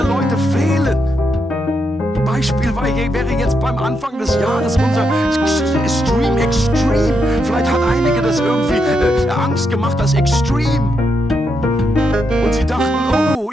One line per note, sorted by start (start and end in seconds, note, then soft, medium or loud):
0.00 0.79 G2 medium
0.00 0.13 F3 medium
0.00 0.19 C#4 medium
0.00 0.14 F4 medium
0.00 0.14 G#4 medium
0.19 0.46 C#3 medium
0.19 0.39 C4 medium
0.19 0.46 C#4 medium
0.19 0.47 C#5 medium
0.37 0.69 C#4 medium
0.53 0.66 F3 medium
0.53 0.66 F4 medium
0.53 0.66 G4 medium
0.68 0.82 C#3 medium
0.68 0.82 C#4 medium
0.68 0.82 C#5 medium
0.84 1.30 C2 medium
0.84 1.12 E3 medium
0.84 1.12 E4 medium
0.84 1.12 G4 medium
1.18 1.44 E3 medium
1.18 1.44 E4 medium
1.18 1.45 G4 medium
1.33 2.10 F2 medium
1.50 1.63 D#3 medium
1.50 1.63 D#4 medium
1.50 1.64 D#5 medium
1.67 1.93 D#3 medium
1.67 1.94 D#4 medium
1.67 1.94 D#5 medium
1.99 2.12 G#3 medium
1.99 2.13 G#4 medium
1.99 2.13 C5 medium
2.15 2.61 C2 medium
2.15 2.42 G#3 medium
2.15 2.43 G#4 medium
2.15 2.43 C5 medium
2.48 2.75 G#3 medium
2.48 2.75 G#4 medium
2.48 2.75 C5 medium
2.63 3.40 G1 medium
2.81 3.08 C#3 medium
2.81 3.08 C#4 medium
2.81 3.08 C#5 medium
3.13 3.27 F3 medium
3.13 3.27 F4 medium
3.13 3.27 G4 medium
3.30 3.43 C#3 medium
3.30 3.43 C#4 medium
3.30 3.43 C#5 medium
3.45 3.91 C2 medium
3.45 3.72 E3 medium
3.45 3.72 E4 medium
3.45 3.72 G4 medium
3.79 3.92 E3 medium
3.79 3.92 E4 medium
3.79 3.92 G4 medium
4.12 4.30 C4 medium
4.27 4.73 F2 medium
4.27 4.54 C3 medium
4.27 4.45 G#3 medium
4.27 4.55 C4 medium
4.27 4.55 C5 medium
4.46 4.75 A#3 medium
4.60 4.87 D#3 medium
4.60 4.87 D#4 medium
4.60 4.87 D#5 medium
4.76 5.22 G#2 medium
4.76 5.12 C4 medium
4.92 5.06 F3 medium
4.92 5.06 F4 medium
4.92 5.06 F5 medium
5.09 5.36 C4 medium
5.09 5.61 D#4 loud
5.09 5.36 C5 medium
5.09 5.36 C6 medium
5.25 6.01 D#2 medium
5.41 5.68 G3 medium
5.41 5.68 G4 medium
5.41 5.69 G5 medium
5.60 5.79 C#4 medium
5.74 6.01 C#3 medium
5.74 6.11 C4 medium
5.74 6.01 D#4 medium
5.74 6.01 D#5 medium
6.07 6.52 A#1 medium
6.07 6.20 A#3 medium
6.07 6.74 A#3 medium
6.07 6.21 A#4 medium
6.07 6.21 A#5 medium
6.23 6.37 G3 medium
6.23 6.37 G4 medium
6.23 6.37 G5 medium
6.40 6.66 C#3 medium
6.40 6.67 C#4 medium
6.40 6.67 C#5 medium
6.56 7.32 G#1 medium
6.72 6.86 D#3 medium
6.72 6.92 C4 medium
6.72 6.86 D#4 medium
6.72 6.86 D#5 medium
6.89 7.15 C3 medium
6.89 7.08 G#3 medium
6.89 7.16 C4 medium
6.89 7.16 C5 medium
7.06 7.41 A#3 loud
7.21 7.48 D#3 medium
7.21 7.48 D#4 medium
7.21 7.49 D#5 medium
7.37 7.83 D#2 medium
7.37 7.74 C4 medium
7.54 7.68 F3 medium
7.54 7.68 F4 medium
7.54 7.68 F5 medium
7.70 7.97 C4 medium
7.70 8.23 F4 loud
7.70 7.97 C5 medium
7.70 7.98 C6 medium
7.87 8.63 B1 medium
8.04 8.30 D3 medium
8.04 8.30 D4 medium
8.04 8.31 D5 medium
8.21 8.39 E4 medium
8.36 8.63 B2 medium
8.36 8.63 B3 medium
8.36 8.72 D4 loud
8.36 8.63 B4 medium
8.68 8.99 E2 medium
8.68 8.82 E3 medium
8.68 8.82 E4 medium
8.68 9.35 F#4 medium
8.68 8.82 E5 medium
8.85 8.98 D3 medium
8.85 8.99 D4 medium
8.85 8.99 D5 medium
9.01 9.16 E2 medium
9.01 9.28 B2 medium
9.01 9.29 B3 medium
9.01 9.29 B4 medium
9.17 9.93 F#2 medium
9.35 9.48 C#3 medium
9.35 9.48 C#4 medium
9.35 9.48 C#5 medium
9.50 9.77 A#2 medium
9.50 9.77 A#3 medium
9.50 9.78 A#4 medium
9.83 10.10 C#3 medium
9.83 10.10 C#4 medium
9.83 10.10 C#5 medium
9.99 10.45 C#2 medium
10.16 10.29 F3 medium
10.16 10.29 F4 medium
10.16 10.29 F5 medium
10.32 10.59 A#3 medium
10.32 10.59 A#4 medium
10.32 10.59 A#5 medium
10.48 11.24 A#1 medium
10.65 10.92 C#3 medium
10.65 10.92 C#4 medium
10.65 10.92 C#5 medium
10.98 11.24 A#2 medium
10.98 11.25 A#3 medium
10.98 11.25 A#4 medium
11.30 11.60 D#2 medium
11.30 11.43 D#3 medium
11.30 11.43 D#4 medium
11.30 11.44 D#5 medium
11.46 11.60 C#3 medium
11.46 11.60 C#4 medium
11.46 11.60 C#5 medium
11.63 11.78 A#1 medium
11.63 11.90 A#2 medium
11.63 11.90 A#3 medium
11.63 11.90 A#4 medium
11.79 12.55 G#1 medium
11.95 12.09 D#3 medium
11.95 12.11 C4 medium
11.95 12.09 D#4 medium
11.95 12.09 D#5 medium
12.12 12.39 C3 medium
12.12 12.20 G#3 medium
12.12 12.39 C4 medium
12.12 12.39 C5 medium
12.30 12.59 A#3 medium
12.45 12.72 D#3 medium
12.45 12.72 D#4 medium
12.45 12.72 D#5 medium
12.60 13.06 D#2 medium
12.77 12.91 G3 medium
12.77 13.09 C4 loud
12.77 12.91 G4 medium
12.77 12.91 G5 medium
12.93 13.20 C4 medium
12.93 13.20 C5 medium
12.93 13.21 C6 medium
13.10 13.35 G2 medium
13.10 13.35 D#4 loud
13.26 13.35 C#3 medium
13.26 13.35 C#4 medium
13.26 13.35 C#5 medium